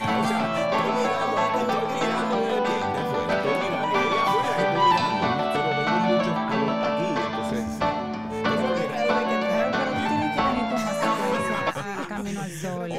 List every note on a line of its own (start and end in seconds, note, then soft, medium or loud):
0.00 0.22 A1 medium
0.00 0.37 A2 medium
0.00 0.27 A3 medium
0.00 0.37 C#4 medium
0.07 0.24 E3 medium
0.07 0.17 A3 medium
0.07 0.24 A3 medium
0.07 0.25 C#4 medium
0.07 0.54 E4 medium
0.07 0.18 E4 medium
0.07 0.23 E4 medium
0.07 0.18 C#5 loud
0.07 0.24 F#5 medium
0.07 0.18 A5 medium
0.24 0.40 C#4 soft
0.24 0.39 E4 medium
0.24 0.69 G4 medium
0.24 0.41 F5 medium
0.39 0.86 E1 medium
0.39 1.01 E2 medium
0.39 0.86 C#4 medium
0.39 0.58 E5 medium
0.56 0.87 E4 medium
0.56 0.74 D5 medium
0.72 0.89 E3 medium
0.72 0.82 A3 medium
0.72 0.89 A3 medium
0.72 0.89 C#4 loud
0.72 0.82 E4 medium
0.72 0.88 E4 loud
0.72 1.18 G4 medium
0.72 0.88 C#5 medium
0.72 0.82 C#5 medium
0.72 0.83 A5 loud
0.89 1.05 C#4 soft
0.89 1.03 E4 medium
0.89 1.04 E4 medium
0.89 1.06 B4 loud
1.04 1.51 A1 medium
1.04 1.66 A2 medium
1.04 1.50 E4 medium
1.04 1.55 C#5 medium
1.21 1.66 G4 medium
1.36 1.53 E3 medium
1.36 1.46 A3 medium
1.36 2.21 A3 medium
1.36 1.53 A3 medium
1.36 1.54 C#4 medium
1.36 1.46 E4 medium
1.36 1.53 E4 medium
1.36 1.47 C#5 medium
1.36 1.47 A5 medium
1.54 1.69 C#4 soft
1.54 1.98 E4 medium
1.54 1.68 E4 medium
1.54 1.71 B4 medium
1.69 2.15 E1 medium
1.69 2.30 E2 medium
1.69 2.15 G4 medium
1.69 1.86 A4 medium
1.85 2.30 C#4 medium
1.85 2.03 G4 medium
2.00 2.17 E3 medium
2.00 2.10 A3 medium
2.00 2.18 A3 medium
2.00 2.18 C#4 medium
2.00 2.33 E4 medium
2.00 2.10 E4 medium
2.00 2.17 E4 loud
2.00 2.20 F#4 medium
2.00 2.11 C#5 medium
2.00 2.11 A5 loud
2.18 2.33 C#4 soft
2.18 2.32 E4 medium
2.18 2.35 F4 medium
2.18 2.33 G4 medium
2.32 2.79 G1 medium
2.32 2.94 G2 medium
2.32 3.28 G3 medium
2.32 2.49 G4 medium
2.49 2.94 B3 medium
2.49 2.59 B4 medium
2.64 2.96 D3 medium
2.64 2.96 G3 medium
2.64 2.74 B3 medium
2.64 2.97 B3 loud
2.64 3.14 D4 medium
2.64 2.75 G4 medium
2.64 2.97 G4 loud
2.64 2.75 D5 medium
2.64 2.75 A5 medium
2.81 3.26 G4 medium
2.97 3.44 D2 medium
2.97 3.28 D3 medium
2.97 3.43 B3 medium
2.97 3.30 B4 medium
3.14 3.61 D4 medium
3.29 3.46 D3 medium
3.29 3.75 G3 medium
3.29 3.46 G3 loud
3.29 3.39 B3 medium
3.29 3.47 B3 loud
3.29 3.39 G4 loud
3.29 3.45 G4 medium
3.29 3.39 D5 medium
3.29 3.46 E5 medium
3.29 3.39 A5 medium
3.46 3.91 B3 medium
3.46 3.62 B3 soft
3.46 3.61 G4 medium
3.46 3.63 C#5 loud
3.61 3.85 G1 medium
3.61 4.23 G2 medium
3.61 4.11 D4 medium
3.61 3.74 D5 medium
3.73 3.85 G5 medium
3.83 3.96 B5 loud
3.94 4.21 A1 medium
3.94 4.25 D3 medium
3.94 4.40 G3 medium
3.94 4.25 G3 medium
3.94 4.04 B3 medium
3.94 4.25 B3 medium
3.94 4.04 G4 medium
3.94 4.26 G4 loud
3.94 4.04 D5 medium
3.94 4.04 A5 medium
3.94 4.14 D6 medium
4.11 4.55 D4 medium
4.11 4.29 C#6 loud
4.26 4.54 B1 medium
4.26 4.88 D3 medium
4.26 4.72 G4 medium
4.26 4.44 B5 loud
4.44 4.88 B3 medium
4.44 4.62 D5 medium
4.58 4.86 C#2 medium
4.58 4.89 G3 medium
4.58 4.68 B3 medium
4.58 4.90 B3 loud
4.58 4.91 D4 medium
4.58 4.68 G4 medium
4.58 4.90 G4 loud
4.58 4.68 D5 medium
4.58 4.76 G5 medium
4.58 4.68 A5 medium
4.75 4.90 G4 medium
4.75 4.93 B5 loud
4.90 5.37 D2 medium
4.90 5.21 D3 medium
4.90 4.97 G3 medium
4.90 5.08 A5 medium
4.97 5.23 A3 medium
5.08 5.25 G5 medium
5.22 5.39 D3 medium
5.22 5.32 A3 medium
5.22 5.39 A3 medium
5.22 5.38 D4 medium
5.22 5.39 D4 medium
5.22 5.32 F#4 medium
5.22 5.39 F#4 medium
5.22 5.32 D5 loud
5.22 5.33 F#5 loud
5.22 5.40 F#5 medium
5.39 5.53 D4 medium
5.39 5.55 D4 soft
5.39 5.54 F#4 medium
5.39 5.57 E5 loud
5.55 5.82 C#2 medium
5.55 6.17 A2 medium
5.55 5.70 D4 medium
5.55 6.04 F#5 loud
5.71 6.02 D4 medium
5.86 6.15 B1 medium
5.86 6.03 D3 medium
5.86 5.96 A3 loud
5.86 6.39 A3 medium
5.86 6.04 A3 loud
5.86 6.04 D4 medium
5.86 5.96 F#4 medium
5.86 6.03 F#4 medium
5.86 5.97 D5 medium
5.86 5.97 F#5 loud
6.04 6.19 D4 medium
6.04 6.20 D4 medium
6.04 6.19 F#4 medium
6.04 6.21 D5 loud
6.19 6.66 A1 medium
6.19 6.81 A2 medium
6.19 6.65 E4 medium
6.19 6.36 C#5 medium
6.36 6.54 E4 medium
6.36 6.80 G4 medium
6.51 6.68 E3 medium
6.51 6.82 A3 medium
6.51 6.61 A3 medium
6.51 6.68 A3 medium
6.51 6.69 C#4 medium
6.51 6.61 E4 medium
6.51 6.68 E4 medium
6.51 6.70 A4 medium
6.51 6.61 C#5 medium
6.51 6.62 A5 loud
6.68 6.84 C#4 medium
6.68 6.83 E4 medium
6.68 6.84 E4 medium
6.68 7.16 D5 medium
6.83 7.30 D2 medium
6.83 7.14 D3 medium
6.83 7.29 A3 medium
7.16 7.46 D3 medium
7.16 7.25 A3 loud
7.16 7.47 A3 medium
7.16 7.48 D4 medium
7.16 7.47 D4 loud
7.16 7.26 E4 loud
7.16 7.47 E4 loud
7.16 7.26 D5 medium
7.16 7.26 A5 medium
7.33 7.48 G4 medium
7.48 7.94 D2 medium
7.48 7.79 D3 medium
7.80 7.97 D3 medium
7.80 7.90 A3 medium
7.80 7.88 A3 medium
7.80 7.97 A3 medium
7.80 7.88 D4 medium
7.80 7.97 D4 medium
7.80 7.90 F#4 medium
7.80 7.97 F#4 loud
7.80 7.90 D5 medium
7.80 7.91 F#5 loud
7.98 8.13 D4 medium
7.98 8.12 F#4 medium
8.12 8.58 A1 medium
8.12 8.74 A2 medium
8.30 8.47 A4 medium
8.44 8.61 D3 medium
8.44 8.54 A3 medium
8.44 8.52 A3 medium
8.44 8.61 A3 medium
8.44 8.52 D4 medium
8.44 8.61 D4 loud
8.44 8.54 F#4 medium
8.44 8.60 F#4 loud
8.44 8.54 D5 loud
8.44 8.61 D5 loud
8.44 8.54 F#5 loud
8.61 8.77 D4 soft
8.61 8.76 F#4 medium
8.61 8.79 C5 medium
8.77 9.23 D2 medium
8.77 9.07 D3 medium
8.77 8.94 C#5 medium
8.95 9.11 D5 loud
9.09 9.25 D3 medium
9.09 9.18 A3 medium
9.09 9.17 A3 medium
9.09 9.25 A3 medium
9.09 9.26 D4 medium
9.09 9.17 D4 medium
9.09 9.19 F#4 medium
9.09 9.24 F#4 medium
9.09 9.25 B4 medium
9.09 9.19 D5 medium
9.09 9.19 F#5 medium
9.25 9.41 D4 soft
9.25 9.40 F#4 medium
9.25 9.43 C#5 medium
9.41 9.87 A1 medium
9.41 10.03 A2 medium
9.41 9.60 D5 medium
9.58 9.74 E5 medium
9.73 10.04 D3 loud
9.73 9.83 A3 medium
9.73 10.04 A3 medium
9.73 9.81 A3 medium
9.73 9.81 D4 medium
9.73 10.04 D4 loud
9.73 9.83 F#4 loud
9.73 10.05 F#4 loud
9.73 9.83 D5 loud
9.73 9.89 F#5 medium
9.73 9.83 F#5 loud
9.89 10.07 G5 loud
10.05 10.51 A1 medium
10.05 10.67 A2 medium
10.05 10.23 A5 medium
10.22 10.39 G5 loud
10.37 10.54 E3 medium
10.37 10.47 A3 medium
10.37 10.54 A3 medium
10.37 10.45 A3 medium
10.37 10.45 C#4 medium
10.37 10.54 C#4 medium
10.37 10.47 E4 medium
10.37 10.46 E4 medium
10.37 10.53 E4 medium
10.37 10.48 C#5 medium
10.37 10.53 F#5 medium
10.37 10.48 A5 loud
10.54 10.70 C#4 medium
10.54 10.69 E4 medium
10.54 10.71 F5 medium
10.70 11.31 E2 medium
10.70 11.16 E2 medium
10.70 10.88 E5 medium
10.87 11.04 D5 medium
11.02 11.32 E3 medium
11.02 11.11 A3 medium
11.02 11.33 A3 medium
11.02 11.10 A3 medium
11.02 11.10 C#4 medium
11.02 11.33 C#4 medium
11.02 11.11 E4 loud
11.02 11.33 E4 loud
11.02 11.10 E4 medium
11.02 11.18 C#5 medium
11.02 11.12 C#5 medium
11.02 11.12 A5 loud
11.19 11.35 B4 loud
11.34 11.72 A1 medium
11.34 11.72 A2 medium
11.34 11.72 C#5 medium
11.66 11.72 E3 medium
11.66 11.72 A3 medium
11.66 11.72 C#4 medium
11.66 11.72 E4 loud
11.66 11.72 E4 medium
11.66 11.72 E4 loud
11.66 11.72 C#5 medium
11.66 11.72 A5 loud